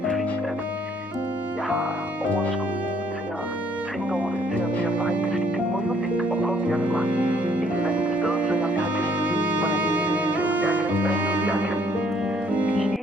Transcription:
<<
  \new Staff \with { instrumentName = "Cello" } { \time 4/4 \key bes \mixolydian \tempo 4 = 56 c'8 ees'8 f'8 ees'8 g'4 bes'8 c'8 | d'4 bes4 c'4 d'4 | ees'4. f'8 ees'4 r8 c'8 | }
  \new Staff \with { instrumentName = "Viola" } { \clef bass \time 4/4 \key bes \mixolydian r1 | r2 g4 f8 bes8 | c'8 aes8 f8 ees8 g4 bes8 aes8 | }
  \new Staff \with { instrumentName = "Felt piano" } { \time 4/4 \key bes \mixolydian ees''4. f''8 ees''4. r8 | r1 | r1 | }
  \new Staff \with { instrumentName = "Felt piano" } { \clef bass \time 4/4 \key bes \mixolydian aes,8 ees''8 c'8 ees8 g,8 ees''8 bes8 g8 | bes,16 f16 g16 f16 f''16 f16 bes'16 f16 bes,16 bes16 c'16 f16 f''16 f16 bes'16 f16 | aes,16 ees16 f16 ees16 aes'16 ees16 ees'16 ees16 g,16 g16 aes16 g16 bes'16 g16 ees'16 g16 | }
>>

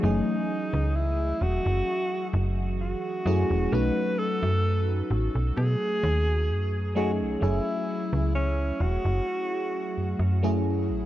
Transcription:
<<
  \new Staff \with { instrumentName = "Alto saxophone" } { \time 4/4 \key fis \dorian \tempo 4 = 65 dis'4 e'8 fis'4 r8 fis'4 | b'8 a'4 r8 gis'4. fis'8 | e'4 cis'8 fis'2 r8 | }
  \new Staff \with { instrumentName = "FM electric piano" } { \time 4/4 \key fis \dorian <e fis a cis' gis'>2.~ <e fis a cis' gis'>8 <fis a cis' e' gis'>8 | <fis a cis' dis' fis'>2.~ <fis a cis' dis' fis'>8 <fis a cis' dis' gis'>8 | <fis a cis' e' gis'>2.~ <fis a cis' e' gis'>16 <fis a cis' e' gis'>8. | }
  \new Staff \with { instrumentName = "FM bass" } { \clef bass \time 4/4 \key fis \dorian fis,,16 r8 cis,8. e,,16 fis,,16 r8 fis,,8. r16 fis,16 e,,16 | b,,16 r8 fis,8. a,,16 b,,16 b,16 r16 dis,8 fis,8. b,,16 | fis,,16 r8 cis,8. e,,16 fis,,16 r8. fis,16 fis,8. a,,16 | }
>>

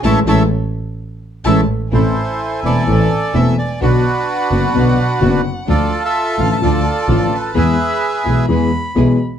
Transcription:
<<
  \new Staff \with { instrumentName = "Violin" } { \time 4/4 \key a \major \tempo 4 = 128 a''8 a''8 r2 a''8 r8 | \key a \minor gis''1 | fis''1 | a''1 |
b''4 gis''4 b''4. r8 | }
  \new Staff \with { instrumentName = "Bandoneon" } { \time 4/4 \key a \major << { <a' cis'' e''>8 <a' cis'' e''>8 r2 <a' cis'' e''>8 r8 | \key a \minor c''4. d''4. e''8 d''8 | b'2.~ b'8 r8 | d''8. e''8. f''16 e''16 d''4. b'8 |
e''2 r2 | } \\ { r1 | <e' a'>4. a'2 r8 | <d' fis'>2.~ <d' fis'>8 r8 | <f' a'>8. a'4~ a'16 <f' a'>2 |
<gis' b'>2 r2 | } >> }
  \new Staff \with { instrumentName = "String section" } { \time 4/4 \key a \major <a cis' e'>8 <a cis' e'>8 r2 <a cis' e'>8 r8 | \key a \minor <a c' e'>8 r4 <a c' e'>8 <a c' e'>8 r8 <a c' e'>8 r8 | <b d' fis'>8 r4 <b d' fis'>8 <b d' fis'>8 r8 <b d' fis'>8 r8 | <a d' f'>8 r4 <a d' f'>8 <a d' f'>8 r8 <a d' f'>8 r8 |
<b e' gis'>8 r4 <b e' gis'>8 <b e' gis'>8 r8 <b e' gis'>8 r8 | }
  \new Staff \with { instrumentName = "Grand piano" } { \clef bass \time 4/4 \key a \major <e gis a>8 <e gis a>8 r2 <e gis a>8 r8 | \key a \minor <a,, a, e a c' a'>8 r4 <e,, e, e a c' a'>8 <a,, a, e a c' a'>8 r8 <e,, e, e a c' a'>8 r8 | <b,, b, d fis b fis'>8 r4 <fis,, fis, d fis b fis'>8 <b,, b, d fis b fis'>8 r8 <fis,, fis, d fis b fis'>8 r8 | <d, d f a f'>8 r4 <a,, a, d f a f'>8 <d, d f a f'>8 r8 <a,, a, d f a f'>8 r8 |
<e, e gis b gis'>8 r4 <b,, b, e gis b gis'>8 <e, e gis b gis'>8 r8 <b,, b, e gis b gis'>8 r8 | }
  \new Staff \with { instrumentName = "Double bass" } { \clef bass \time 4/4 \key a \major a,,8 a,,8 r2 a,,8 r8 | \key a \minor a,,8 r4 e,,8 a,,8 r8 e,,8 r8 | b,,8 r4 fis,,8 b,,8 r8 fis,,8 r8 | d,8 r4 a,,8 d,8 r8 a,,8 r8 |
e,8 r4 b,,8 e,8 r8 b,,8 r8 | }
>>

